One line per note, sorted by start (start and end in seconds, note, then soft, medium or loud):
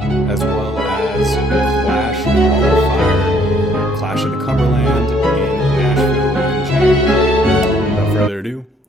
0.00 0.33 C#2 medium
0.00 1.12 C#3 medium
0.00 0.05 E4 medium
0.00 0.06 E5 medium
0.10 0.75 G#3 soft
0.10 0.23 F#4 medium
0.10 0.19 F#5 medium
0.21 0.66 C#5 medium
0.30 0.57 G#4 medium
0.37 0.48 G#3 soft
0.37 0.47 G#4 medium
0.37 0.53 C#5 soft
0.37 0.73 E5 medium
0.37 1.15 E5 medium
0.37 0.54 E5 soft
0.37 0.45 G#5 soft
0.37 0.44 G#5 medium
0.41 0.49 C#4 soft
0.47 0.60 A4 medium
0.47 0.57 A5 medium
0.47 1.15 C#6 medium
0.58 1.40 G#4 soft
0.68 1.15 C#5 soft
0.76 0.94 G#3 medium
0.76 0.86 G#3 soft
0.76 0.87 C#4 medium
0.76 0.85 B4 medium
0.76 0.90 C#5 medium
0.76 0.90 E5 soft
0.76 0.83 G#5 soft
0.76 1.86 G#5 medium
0.76 0.95 B5 medium
0.86 1.04 C#4 soft
0.95 1.22 G#3 medium
0.95 1.05 A4 medium
0.95 1.14 A5 medium
1.05 1.16 C#4 soft
1.13 1.45 C#2 medium
1.13 2.23 C#3 medium
1.13 1.32 G#4 loud
1.13 1.32 G#5 medium
1.23 1.86 G#3 medium
1.32 1.40 F#4 medium
1.32 1.78 C5 medium
1.32 1.40 F#5 medium
1.41 1.69 G#4 medium
1.50 1.60 F#3 medium
1.50 1.59 C4 medium
1.50 2.05 G#4 loud
1.50 1.65 C5 medium
1.50 1.64 F#5 medium
1.50 2.26 F#5 medium
1.50 1.58 G#5 medium
1.50 2.06 G#5 medium
1.61 2.27 C6 medium
1.70 2.52 G#4 medium
1.79 2.27 C5 medium
1.88 1.96 F#3 medium
1.88 2.05 G#3 medium
1.88 1.97 C4 medium
1.88 2.02 C5 medium
1.88 2.01 F#5 medium
1.88 2.25 F#5 medium
1.88 1.96 G#5 medium
1.97 2.14 C#4 medium
2.06 2.34 G#3 medium
2.15 3.00 C#4 medium
2.24 2.55 C#2 loud
2.24 2.56 C#2 medium
2.24 3.00 C#3 medium
2.24 2.30 E4 loud
2.24 2.97 E5 loud
2.24 2.34 E5 loud
2.35 3.01 G#3 medium
2.35 2.47 F#4 loud
2.35 2.44 F#5 medium
2.44 2.88 C#5 medium
2.53 2.80 G#4 medium
2.61 2.70 E3 medium
2.61 2.70 C#4 medium
2.61 2.71 G#4 loud
2.61 2.76 C#5 medium
2.61 2.75 E5 medium
2.61 3.01 E5 medium
2.61 2.68 G#5 medium
2.61 2.67 G#5 medium
2.69 2.82 A4 loud
2.69 2.99 A5 medium
2.69 3.01 C#6 medium
2.81 3.01 G#4 medium
2.90 3.00 C#5 medium
2.98 3.30 F#1 medium
2.98 3.37 F#2 medium
2.98 3.30 F#2 medium
2.98 3.07 D#3 medium
2.98 3.06 D#4 soft
2.98 3.08 B4 medium
2.98 3.12 D#5 medium
2.98 3.36 D#5 medium
2.98 3.13 D#5 medium
2.98 3.05 F#5 medium
2.98 3.17 B5 loud
3.08 3.38 A3 soft
3.18 3.36 A4 medium
3.18 3.54 D#5 medium
3.18 3.36 A5 medium
3.28 3.38 A4 soft
3.36 3.67 G#1 medium
3.36 3.67 G#2 medium
3.36 4.50 G#2 medium
3.36 4.12 G#4 medium
3.36 4.29 C5 medium
3.36 4.11 G#5 medium
3.46 4.11 C4 soft
3.55 3.73 D#5 soft
3.66 3.92 C5 medium
3.74 3.82 D#3 soft
3.74 3.82 C4 soft
3.74 3.88 C5 soft
3.74 3.87 D#5 soft
3.74 4.01 D#5 soft
3.74 3.87 C6 medium
3.85 4.14 C#6 medium
3.85 4.51 D#6 soft
3.93 4.50 C5 soft
4.03 4.50 D#5 soft
4.10 4.21 D#3 soft
4.10 4.29 C4 soft
4.10 4.21 C4 soft
4.10 4.25 C5 soft
4.10 4.24 D#5 soft
4.10 4.21 D#6 medium
4.22 4.39 D#3 soft
4.22 4.49 E6 medium
4.30 4.50 C4 soft
4.40 4.50 D#3 soft
4.48 4.79 C#2 medium
4.48 4.79 C#3 medium
4.48 5.60 C#3 medium
4.48 4.52 E4 medium
4.48 5.56 C#5 medium
4.48 4.52 E5 medium
4.57 5.22 G#3 medium
4.57 4.71 F#4 medium
4.57 4.65 F#5 medium
4.67 5.13 C#5 medium
4.76 5.03 G#4 medium
4.84 4.95 E3 soft
4.84 4.96 C#4 soft
4.84 4.89 G#4 medium
4.84 4.99 C#5 medium
4.84 4.99 E5 medium
4.84 5.62 E5 soft
4.84 4.92 G#5 medium
4.84 4.89 G#5 medium
4.94 5.22 A4 medium
4.94 5.02 A5 medium
4.94 5.62 C#6 medium
5.05 5.87 G#4 medium
5.14 5.62 C#5 medium
5.22 5.32 E3 soft
5.22 5.41 G#3 medium
5.22 5.33 C#4 medium
5.22 5.42 B4 medium
5.22 5.37 C#5 medium
5.22 5.36 E5 medium
5.22 5.30 G#5 soft
5.22 5.30 B5 medium
5.32 5.50 C#4 soft
5.41 5.69 G#3 medium
5.41 5.60 A4 medium
5.41 5.60 A5 medium
5.51 5.62 C#4 soft
5.57 5.90 C#2 medium
5.57 6.68 C#3 medium
5.57 5.91 C#3 medium
5.57 5.77 G#4 loud
5.57 5.96 D#5 medium
5.57 5.79 G#5 medium
5.70 6.34 G#3 medium
5.77 5.96 F#4 medium
5.77 6.24 C5 medium
5.77 5.97 F#5 medium
5.88 6.14 G#4 medium
5.95 6.05 F#3 medium
5.95 6.05 C4 medium
5.95 6.50 G#4 loud
5.95 6.11 C5 medium
5.95 6.10 F#5 medium
5.95 6.73 F#5 medium
5.95 6.51 G#5 medium
5.95 6.33 G#5 medium
5.95 6.05 G#5 medium
6.06 6.73 C6 medium
6.16 6.97 G#4 medium
6.25 6.73 C5 medium
6.33 6.43 F#3 medium
6.33 6.51 G#3 medium
6.33 6.42 C4 medium
6.33 6.48 C5 medium
6.33 6.70 F#5 medium
6.33 6.48 F#5 medium
6.33 6.42 G#5 medium
6.44 6.60 C#4 medium
6.52 6.78 G#3 medium
6.61 7.84 C#4 medium
6.70 7.01 C#2 medium
6.70 7.46 C#3 medium
6.70 7.02 C#3 medium
6.70 6.75 E4 loud
6.70 6.79 E5 loud
6.70 7.44 E5 loud
6.79 7.46 G#3 medium
6.79 6.92 F#4 loud
6.79 7.08 F#5 medium
6.88 7.33 C#5 medium
6.99 7.24 G#4 medium
7.06 7.15 G#3 medium
7.06 7.14 C#4 medium
7.06 7.16 G#4 loud
7.06 7.21 C#5 medium
7.06 7.46 E5 medium
7.06 7.22 E5 medium
7.06 7.11 G#5 loud
7.06 7.15 G#5 medium
7.16 7.44 A4 loud
7.16 7.45 A5 medium
7.16 7.84 C#6 medium
7.25 7.46 G#4 medium
7.34 7.61 C#5 medium
7.43 7.76 F#1 medium
7.43 7.84 F#2 medium
7.43 7.76 F#2 medium
7.43 7.52 A3 medium
7.43 7.52 C#4 medium
7.43 7.64 F#4 loud
7.43 7.57 C#5 medium
7.43 7.58 C#5 medium
7.43 7.82 C#5 medium
7.43 7.64 F#5 loud
7.43 7.52 A5 medium
7.53 7.84 A3 medium
7.62 7.82 E4 loud
7.62 7.83 C#5 medium
7.62 7.83 E5 medium
7.72 7.84 A4 medium
7.82 8.14 G#1 medium
7.82 8.29 G#2 medium
7.82 8.15 G#2 medium
7.82 8.29 D#4 medium
7.82 8.29 C5 medium
7.82 8.29 D#5 medium
7.92 8.29 G#3 soft
8.01 8.29 G#4 medium
8.10 8.29 C4 medium
8.19 8.28 G#3 soft
8.19 8.28 C4 soft
8.19 8.29 C5 medium
8.19 8.29 D#5 medium
8.19 8.28 C6 medium